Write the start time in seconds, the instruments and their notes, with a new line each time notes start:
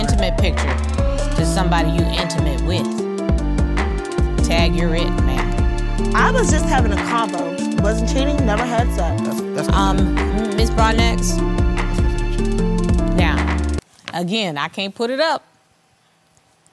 Already playing: riser
0.00 grand piano F5, closed hi-hat
0.09 808-style bass D1, kick, closed hi-hat
0.14 closed hi-hat
0.18 grand piano E5, closed hi-hat
0.38 808-style bass D2, grand piano D5, kick, closed hi-hat
0.58 clap, closed hi-hat
0.69 clap
0.78 closed hi-hat
0.84 closed hi-hat
0.89 closed hi-hat
0.94 closed hi-hat
0.98 808-style bass D1, grand piano C#5, kick, closed hi-hat
1.18 grand piano D5, closed hi-hat, open hi-hat
1.25 closed hi-hat
1.32 closed hi-hat
1.38 808-style bass A1, clean electric guitar E3, string section E4 A4 C#5 A5, grand piano E4, kick, closed hi-hat
1.45 closed hi-hat
1.52 closed hi-hat
1.58 closed hi-hat
1.69 grand piano D4
1.78 clean electric guitar C#4, grand piano E4, closed hi-hat
1.98 808-style bass A1, clean electric guitar E4, kick, closed hi-hat
2.18 clean electric guitar E5, clap, closed hi-hat
2.38 808-style bass A1, clean electric guitar E4, kick, closed hi-hat
2.58 closed hi-hat
2.69 808-style bass A2
2.78 clean electric guitar A3, grand piano F4, closed hi-hat
2.85 closed hi-hat
2.92 closed hi-hat
2.98 clean electric guitar G3, string section F4 A#4 D5 G5, grand piano G4, closed hi-hat
3.18 grand piano E4, closed hi-hat
3.29 808-style bass G1, kick
3.38 clean electric guitar D4, grand piano D4, closed hi-hat
3.58 808-style bass G1, grand piano D4, clean electric guitar F4, kick, closed hi-hat
3.78 808-style bass D2, clean electric guitar G4, grand piano G4, clap, closed hi-hat
3.89 808-style bass G1
3.98 clean electric guitar F4, closed hi-hat
4.05 closed hi-hat
4.09 grand piano F4, closed hi-hat
4.18 808-style bass G1, kick, closed hi-hat
4.38 808-style bass G1, clean electric guitar A#3, grand piano D4, kick, closed hi-hat, open hi-hat
4.45 closed hi-hat
4.52 closed hi-hat
4.58 808-style bass D1, clean electric guitar F3, grand piano F4, string section A4 A5, kick, closed hi-hat
4.78 closed hi-hat
4.89 grand piano E4
4.98 clean electric guitar D4, grand piano F4, closed hi-hat
5.18 808-style bass D1, clean electric guitar F4, kick, closed hi-hat
5.38 clean electric guitar F5, clap, closed hi-hat
5.58 808-style bass D1, clean electric guitar F4, kick, closed hi-hat
5.78 closed hi-hat
5.98 clean electric guitar A3, grand piano G4, closed hi-hat
6.05 closed hi-hat
6.12 closed hi-hat
6.18 clean electric guitar F3, grand piano A4, closed hi-hat
6.38 grand piano F4, closed hi-hat
6.44 closed hi-hat
6.49 808-style bass D1, kick, closed hi-hat
6.54 closed hi-hat
6.58 clean electric guitar D4, grand piano E4, closed hi-hat
6.78 808-style bass D2, grand piano D4, clean electric guitar F4, kick, closed hi-hat
6.98 clean electric guitar F5, clap, closed hi-hat
7.09 clap
7.18 clean electric guitar F4, closed hi-hat
7.24 closed hi-hat
7.29 closed hi-hat
7.34 closed hi-hat
7.38 grand piano C#4, closed hi-hat
7.58 clean electric guitar A3, grand piano D4, closed hi-hat, open hi-hat
7.65 closed hi-hat
7.72 closed hi-hat
7.78 808-style bass A1, clean electric guitar E3, string section E4 A4 C#5, grand piano E4, kick, closed hi-hat
7.85 closed hi-hat
7.92 closed hi-hat
7.98 closed hi-hat
8.09 grand piano D4
8.18 clean electric guitar C#4, grand piano E4, closed hi-hat
8.38 808-style bass A1, clean electric guitar E4, kick, closed hi-hat
8.58 clean electric guitar E5, clap, closed hi-hat
8.78 808-style bass A1, clean electric guitar E4, kick, closed hi-hat
8.98 closed hi-hat
9.09 808-style bass A2
9.18 clean electric guitar A3, grand piano F4, closed hi-hat
9.25 closed hi-hat
9.32 closed hi-hat
9.38 clean electric guitar G3, string section F4 A#4 D5 G5, grand piano G4, closed hi-hat
9.58 grand piano E4, closed hi-hat
9.69 808-style bass G1, kick
9.78 grand piano D4, clean electric guitar D4, closed hi-hat
9.98 808-style bass G1, grand piano D4, clean electric guitar F4, kick, closed hi-hat
10.18 808-style bass D2, clean electric guitar G4, grand piano G4, clap, closed hi-hat
10.29 808-style bass G1
10.38 clean electric guitar F4, closed hi-hat
10.45 grand piano F4, closed hi-hat
10.52 closed hi-hat
10.58 808-style bass G1, kick, closed hi-hat
10.78 808-style bass G1, clean electric guitar A#3, grand piano D4, kick, closed hi-hat, open hi-hat
10.85 closed hi-hat
10.92 closed hi-hat
10.98 808-style bass D1, clean electric guitar F3, grand piano F4, string section A4 A5, kick, closed hi-hat
11.18 closed hi-hat
11.29 grand piano E4
11.38 clean electric guitar D4, grand piano F4, closed hi-hat
11.58 808-style bass D1, clean electric guitar F4, kick, closed hi-hat
11.78 clean electric guitar F5, clap, closed hi-hat
11.98 808-style bass D1, clean electric guitar F4, kick, closed hi-hat
12.18 closed hi-hat
12.38 clean electric guitar A3, grand piano G4, closed hi-hat
12.45 closed hi-hat
12.52 closed hi-hat
12.58 clean electric guitar F3, grand piano A4, closed hi-hat
12.78 grand piano F4, closed hi-hat
12.84 closed hi-hat
12.89 808-style bass D1, kick, closed hi-hat
12.94 closed hi-hat
12.98 clean electric guitar D4, grand piano E4, closed hi-hat
13.18 808-style bass D2, grand piano D4, clean electric guitar F4, kick, closed hi-hat
13.38 clean electric guitar F5, clap, closed hi-hat
13.49 clap
13.58 clean electric guitar F4, closed hi-hat
13.64 closed hi-hat
13.69 closed hi-hat
13.74 closed hi-hat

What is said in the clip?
intimate picture to somebody you intimate with. Tag you're it, ma'am. I was just having a convo. Wasn't cheating. Never had sex. that's that's considered, Um, Miss Broadnax, that's considered cheating. now, again, I can't put it up.